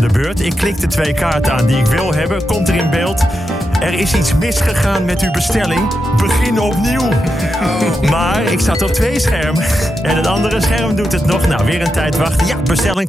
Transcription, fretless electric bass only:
0, 0, Header, 1, 2, 480
1, 0, Start_track
1, 0, Tempo, 540541
1, 82, Time_signature, 4, 2, 24, 8
1, 11490, End_track
2, 0, Start_track
2, 0, Title_t, "Fretless electric bass"
2, 0, Program_c, 0, 35
2, 324, Note_on_c, 0, 41, 99
2, 660, Note_off_c, 0, 41, 0
2, 698, Note_on_c, 0, 41, 98
2, 787, Note_off_c, 0, 41, 0
2, 1039, Note_on_c, 0, 29, 100
2, 1246, Note_off_c, 0, 29, 0
2, 1278, Note_on_c, 0, 36, 96
2, 1655, Note_on_c, 0, 29, 103
2, 1668, Note_off_c, 0, 36, 0
2, 1975, Note_off_c, 0, 29, 0
2, 2240, Note_on_c, 0, 41, 98
2, 2579, Note_off_c, 0, 41, 0
2, 2610, Note_on_c, 0, 41, 95
2, 2703, Note_off_c, 0, 41, 0
2, 2957, Note_on_c, 0, 41, 104
2, 3165, Note_off_c, 0, 41, 0
2, 3204, Note_on_c, 0, 41, 84
2, 3577, Note_on_c, 0, 29, 85
2, 3590, Note_off_c, 0, 41, 0
2, 3896, Note_off_c, 0, 29, 0
2, 4162, Note_on_c, 0, 33, 100
2, 4499, Note_off_c, 0, 33, 0
2, 4526, Note_on_c, 0, 33, 96
2, 4621, Note_off_c, 0, 33, 0
2, 4877, Note_on_c, 0, 45, 101
2, 5085, Note_off_c, 0, 45, 0
2, 5115, Note_on_c, 0, 28, 96
2, 5492, Note_on_c, 0, 45, 103
2, 5505, Note_off_c, 0, 28, 0
2, 5813, Note_off_c, 0, 45, 0
2, 6088, Note_on_c, 0, 33, 94
2, 6423, Note_off_c, 0, 33, 0
2, 6457, Note_on_c, 0, 33, 96
2, 6546, Note_off_c, 0, 33, 0
2, 6807, Note_on_c, 0, 45, 112
2, 7010, Note_off_c, 0, 45, 0
2, 7042, Note_on_c, 0, 28, 97
2, 7408, Note_on_c, 0, 45, 105
2, 7421, Note_off_c, 0, 28, 0
2, 7731, Note_off_c, 0, 45, 0
2, 8007, Note_on_c, 0, 38, 99
2, 8342, Note_off_c, 0, 38, 0
2, 8380, Note_on_c, 0, 38, 100
2, 8468, Note_off_c, 0, 38, 0
2, 8724, Note_on_c, 0, 33, 108
2, 8928, Note_off_c, 0, 33, 0
2, 8966, Note_on_c, 0, 33, 97
2, 9302, Note_off_c, 0, 33, 0
2, 9336, Note_on_c, 0, 33, 105
2, 9655, Note_off_c, 0, 33, 0
2, 9923, Note_on_c, 0, 38, 96
2, 10260, Note_off_c, 0, 38, 0
2, 10294, Note_on_c, 0, 38, 94
2, 10385, Note_off_c, 0, 38, 0
2, 10641, Note_on_c, 0, 33, 92
2, 10847, Note_off_c, 0, 33, 0
2, 10881, Note_on_c, 0, 38, 84
2, 11219, Note_off_c, 0, 38, 0
2, 11258, Note_on_c, 0, 33, 90
2, 11490, Note_off_c, 0, 33, 0
2, 11490, End_track
0, 0, End_of_file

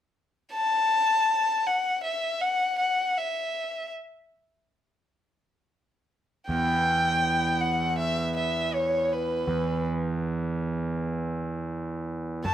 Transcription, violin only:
0, 0, Header, 1, 2, 480
1, 0, Start_track
1, 0, Tempo, 745342
1, 346, Time_signature, 4, 2, 24, 8
1, 8073, End_track
2, 0, Start_track
2, 0, Title_t, "Violin"
2, 0, Program_c, 0, 40
2, 344, Note_on_c, 0, 81, 77
2, 1074, Note_on_c, 0, 78, 60
2, 1083, Note_off_c, 0, 81, 0
2, 1307, Note_off_c, 0, 78, 0
2, 1311, Note_on_c, 0, 76, 56
2, 1553, Note_on_c, 0, 78, 58
2, 1563, Note_off_c, 0, 76, 0
2, 1789, Note_off_c, 0, 78, 0
2, 1797, Note_on_c, 0, 78, 55
2, 2046, Note_on_c, 0, 76, 52
2, 2056, Note_off_c, 0, 78, 0
2, 2515, Note_off_c, 0, 76, 0
2, 4185, Note_on_c, 0, 79, 66
2, 4901, Note_on_c, 0, 78, 52
2, 4910, Note_off_c, 0, 79, 0
2, 5138, Note_off_c, 0, 78, 0
2, 5141, Note_on_c, 0, 76, 55
2, 5365, Note_off_c, 0, 76, 0
2, 5388, Note_on_c, 0, 76, 55
2, 5628, Note_on_c, 0, 73, 51
2, 5638, Note_off_c, 0, 76, 0
2, 5878, Note_on_c, 0, 71, 44
2, 5887, Note_off_c, 0, 73, 0
2, 6350, Note_off_c, 0, 71, 0
2, 8023, Note_on_c, 0, 81, 72
2, 8073, Note_off_c, 0, 81, 0
2, 8073, End_track
0, 0, End_of_file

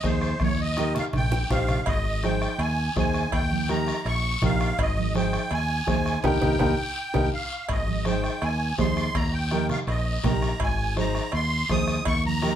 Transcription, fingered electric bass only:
0, 0, Header, 1, 2, 480
1, 0, Start_track
1, 0, Key_signature, -4, "major"
1, 0, Tempo, 364078
1, 542, Time_signature, 4, 2, 24, 8
1, 16555, End_track
2, 0, Start_track
2, 0, Title_t, "Fingered electric bass"
2, 0, Program_c, 0, 33
2, 49, Note_on_c, 0, 39, 94
2, 439, Note_off_c, 0, 39, 0
2, 531, Note_on_c, 0, 39, 84
2, 1304, Note_off_c, 0, 39, 0
2, 1502, Note_on_c, 0, 34, 89
2, 1887, Note_off_c, 0, 34, 0
2, 1981, Note_on_c, 0, 34, 86
2, 2366, Note_off_c, 0, 34, 0
2, 2461, Note_on_c, 0, 32, 92
2, 3230, Note_off_c, 0, 32, 0
2, 3407, Note_on_c, 0, 39, 89
2, 3798, Note_off_c, 0, 39, 0
2, 3902, Note_on_c, 0, 39, 93
2, 4286, Note_off_c, 0, 39, 0
2, 4382, Note_on_c, 0, 39, 86
2, 5150, Note_off_c, 0, 39, 0
2, 5343, Note_on_c, 0, 34, 91
2, 5727, Note_off_c, 0, 34, 0
2, 5831, Note_on_c, 0, 34, 89
2, 6212, Note_off_c, 0, 34, 0
2, 6308, Note_on_c, 0, 32, 93
2, 7074, Note_off_c, 0, 32, 0
2, 7262, Note_on_c, 0, 39, 94
2, 7647, Note_off_c, 0, 39, 0
2, 7743, Note_on_c, 0, 39, 87
2, 8127, Note_off_c, 0, 39, 0
2, 8221, Note_on_c, 0, 39, 88
2, 8401, Note_off_c, 0, 39, 0
2, 8463, Note_on_c, 0, 39, 94
2, 8641, Note_off_c, 0, 39, 0
2, 8701, Note_on_c, 0, 39, 96
2, 8880, Note_off_c, 0, 39, 0
2, 9418, Note_on_c, 0, 39, 87
2, 9599, Note_off_c, 0, 39, 0
2, 10140, Note_on_c, 0, 32, 91
2, 10909, Note_off_c, 0, 32, 0
2, 11101, Note_on_c, 0, 39, 96
2, 11486, Note_off_c, 0, 39, 0
2, 11577, Note_on_c, 0, 39, 87
2, 11963, Note_off_c, 0, 39, 0
2, 12059, Note_on_c, 0, 39, 92
2, 12829, Note_off_c, 0, 39, 0
2, 13015, Note_on_c, 0, 34, 94
2, 13402, Note_off_c, 0, 34, 0
2, 13499, Note_on_c, 0, 34, 85
2, 13885, Note_off_c, 0, 34, 0
2, 13981, Note_on_c, 0, 32, 95
2, 14750, Note_off_c, 0, 32, 0
2, 14937, Note_on_c, 0, 39, 92
2, 15323, Note_off_c, 0, 39, 0
2, 15416, Note_on_c, 0, 39, 92
2, 15803, Note_off_c, 0, 39, 0
2, 15897, Note_on_c, 0, 39, 90
2, 16555, Note_off_c, 0, 39, 0
2, 16555, End_track
0, 0, End_of_file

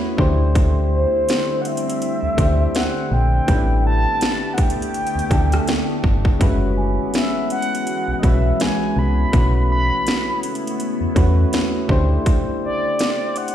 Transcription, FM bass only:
0, 0, Header, 1, 2, 480
1, 0, Start_track
1, 0, Tempo, 731707
1, 363, Time_signature, 4, 2, 24, 8
1, 8886, End_track
2, 0, Start_track
2, 0, Title_t, "FM bass"
2, 0, Program_c, 0, 39
2, 121, Note_on_c, 0, 38, 104
2, 695, Note_off_c, 0, 38, 0
2, 1462, Note_on_c, 0, 38, 51
2, 1502, Note_off_c, 0, 38, 0
2, 1561, Note_on_c, 0, 38, 94
2, 1753, Note_off_c, 0, 38, 0
2, 2043, Note_on_c, 0, 34, 94
2, 2234, Note_off_c, 0, 34, 0
2, 2284, Note_on_c, 0, 33, 105
2, 2666, Note_off_c, 0, 33, 0
2, 3382, Note_on_c, 0, 38, 51
2, 3422, Note_off_c, 0, 38, 0
2, 3482, Note_on_c, 0, 38, 93
2, 3673, Note_off_c, 0, 38, 0
2, 3960, Note_on_c, 0, 31, 94
2, 4152, Note_off_c, 0, 31, 0
2, 4203, Note_on_c, 0, 30, 105
2, 4585, Note_off_c, 0, 30, 0
2, 5301, Note_on_c, 0, 35, 47
2, 5342, Note_off_c, 0, 35, 0
2, 5401, Note_on_c, 0, 35, 91
2, 5593, Note_off_c, 0, 35, 0
2, 5882, Note_on_c, 0, 36, 92
2, 6073, Note_off_c, 0, 36, 0
2, 6123, Note_on_c, 0, 35, 101
2, 6505, Note_off_c, 0, 35, 0
2, 7222, Note_on_c, 0, 40, 47
2, 7262, Note_off_c, 0, 40, 0
2, 7321, Note_on_c, 0, 40, 87
2, 7512, Note_off_c, 0, 40, 0
2, 7800, Note_on_c, 0, 38, 101
2, 7992, Note_off_c, 0, 38, 0
2, 8886, End_track
0, 0, End_of_file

